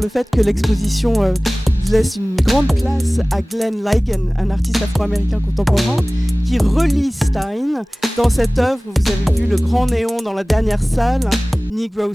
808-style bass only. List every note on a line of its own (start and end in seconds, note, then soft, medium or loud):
0.33 0.55 G#1 loud
0.54 0.63 D#2 loud
0.64 1.63 G#1 loud
1.67 1.99 D#1 loud
1.97 2.07 F#2 loud
2.38 2.61 D#1 loud
2.59 2.69 A#1 loud
2.69 3.22 D#2 loud
3.21 3.32 F1 loud
3.31 3.41 D#2 loud
3.93 4.45 D#1 loud
4.44 4.93 A#1 loud
4.95 5.38 A#1 loud
5.36 5.66 G#1 loud
5.67 5.97 A#2 loud
5.98 6.57 A#1 loud
6.60 6.92 G#1 loud
6.91 7.00 D#2 loud
7.21 7.41 G#1 loud
8.24 8.56 D#1 loud
8.55 8.65 F#2 loud
8.96 9.18 D#1 loud
9.17 9.26 A#1 loud
9.27 9.80 D#2 loud
9.78 9.90 F1 loud
9.89 9.98 D#2 loud
10.50 11.03 D#1 loud
11.02 11.50 A#1 loud
11.53 11.70 A#1 loud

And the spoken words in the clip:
le fait que l'exposition laisse une grande place à Glenn Ligon, un artiste afro-américain contemporain, qui relie Stein dans cette œuvre. Vous avez vu le grand néon dans la dernière salle, Negro